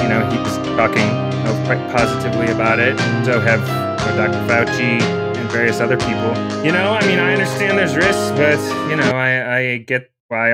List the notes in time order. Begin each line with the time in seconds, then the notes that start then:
Already playing: C2 C3 D#3 G3 C4 F4 G4
0.00 C2 G2 C3 D#4 G4 C5 D#5
0.14 clap, tambourine
0.30 G2 C4 D#4 G4 D#5, ride
0.46 clap, tambourine
0.64 F2 D#3 C4 D#4 G4 D5, clap, ride
0.80 clap, tambourine
0.97 G2 C3 D#3 G3 C4 D#4 G4 C5 D#5 F5, snare, clap, ride, tambourine
1.31 D#3 C4 D#4 G4, ride
1.47 clap, tambourine
1.64 C4 D#4 F4 G4, ride
1.97 C2 G2 C3 G3 A#3 C4 E4 G4 A#4 C5 E5, kick, clap, ride, tambourine
2.01 E4 G4
2.15 clap, tambourine
2.33 E4 G4, ride
2.37 A#3
2.48 clap, tambourine
2.65 G#2 E3 G3 A#3 F5, clap, ride
2.70 G4
2.81 clap, tambourine
2.97 C3 G3 C4 E4 G4 A#4 C5 G5, snare, clap, ride, tambourine
3.01 A#2 C3 G3 A#3 E4
3.32 G#2 G3 A#3 G4 F5, ride
3.48 clap, tambourine
3.66 G2 A#3 E4 F4 G4 E5, ride
3.98 F1 F2 G#2 C3 F3 G#3 C4 F4 G#4 C5 F5, kick, clap, ride, tambourine
4.17 clap
4.32 F3 G#3 D#4 F4 G#4, clap, ride
4.50 clap, tambourine
4.67 C3 F3 G#3 D#4 F4 G#4 G#5, ride
4.84 clap
4.98 F3 G#3 C4 F4 G#4 C5 F5, snare, clap, ride, tambourine
5.02 F2 G#2 C3 F3
5.34 F3 G#3 F4 G#4, ride
5.50 clap, tambourine
5.66 F3 G#3 F4 G#4, ride, tambourine
5.84 tambourine
5.98 G#1 G#2 C3 D#3 G#3 C4 D#4 F4 C5 D#5, kick, clap, ride, tambourine
6.03 G#2 G#4
6.18 tambourine
6.33 G#3 C4 D#4 G#4, ride
6.51 clap, tambourine
6.67 G#3 C4 D#4 G#4 F5, clap, ride
6.71 G#2
6.86 clap, tambourine
7.01 G#2 C3 D#3 G#3 C4 D#4 G#4 C5 D#5 G5, snare, clap, ride, tambourine
7.35 G#3 C4 D#4 G#4, ride
7.53 clap, tambourine
7.69 G2 C4 D#4 F4 G#4 D#5, ride
8.02 G#1 G#2 D#3 G#3 C4 D#4 F4 G#4 A#4 C5 D#5, kick, clap, ride, tambourine
8.19 clap, tambourine
8.35 G#3 C4 D#4 G#4, ride
8.53 clap, tambourine
8.68 F2 G#3 C4 D#4 D5, clap, ride
8.72 G#4
8.87 clap, tambourine
8.96 F2 D5
9.02 G#2 D#3 G#3 C4 D#4 G#4 C5 D#5, snare, clap, ride, tambourine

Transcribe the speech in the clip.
you know he was talking you know quite positively about it so have you know, Dr. Fauci and various other people. You know, I mean, I understand there's risks, but you know, I, I get why